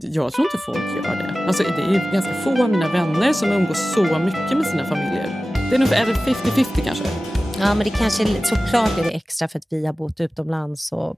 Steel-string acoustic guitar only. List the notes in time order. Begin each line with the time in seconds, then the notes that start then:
0.73 G2 D3 F3 B3 D4 B4
0.91 F3 B3 D4 B4
1.03 G2 D3 F3 B3 D4 B4
1.21 F3 B3 D4 B4
1.33 F3 B3 D4 B4
1.52 F3 B3 D4 B4
1.64 G2 D3 F3 B3 D4 B4
1.82 F3 B3 D4 B4
1.94 G2 D3 F3 B3 D4 B4
2.12 F3 B3 D4 B4
2.24 G2 D3 F3 B3 D4 B4
2.43 F3 B3 D4 B4
2.55 F3 B3 D4 B4
2.73 F3 B3 D4 B4
2.85 G2 D3 F3 B3 D4 B4
3.03 F3 B3 D4 B4
3.14 G2 D3 F3 B3 D4 B4
3.33 F3 B3 D4 B4
3.45 G2 D3 F3 B3 D4 B4
3.63 F3 B3 D4 B4
3.74 F3 B3 D4 B4
3.92 F3 B3 D4 B4
4.05 G2 D3 F3 B3 D4 B4
4.24 F3 B3 D4 B4
4.35 G2 D3 F3 B3 D4 B4
4.53 F3 B3 D4 B4
4.64 G2 D3 F3 B3 D4 B4
4.83 F3 B3 D4 B4
4.94 F3 B3 D4 B4
5.12 F3 B3 D4 B4
5.25 G2 D3 F3 B3 D4 B4
5.43 F3 B3 D4 B4
5.55 G2 D3 F3 B3 F4 G4
5.74 F3 B3 F4 G4
5.86 G2 D3 F3 B3 F4 G4
6.04 F3 B3 F4 G4
6.15 F3 B3 F4 G4
6.34 F3 B3 F4 G4
6.46 G2 D3 F3 B3 F4 G4
6.64 F3 B3 F4 G4
6.77 G2 D3 F3 B3 F4 G4
6.95 F3 B3 F4 G4
7.06 G2 D3 F3 B3 F4 G4
7.25 F3 B3 F4 G4
7.35 F3 B3 F4 G4
7.54 F3 B3 F4 G4
7.65 G2 D3 F3 B3 F4 G4
7.84 F3 B3 F4 G4
7.96 G2 D3 F3 B3 F4 G4
8.14 F3 B3 F4 G4
8.25 G2 D3 F3 B3 F4 G4
8.43 F3 B3 F4 G4
8.54 F3 B3 F4 G4
8.74 F3 B3 F4 G4
8.86 G2 D3 F3 B3 F4 G4
9.04 F3 B3 F4 G4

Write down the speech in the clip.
Jag tror inte folk gör det. Alltså, det är ganska få av mina vänner som umgås så mycket med sina familjer. Det är nog 50-50 kanske. Ja, men det kanske, såklart är det extra för att vi har bott utomlands och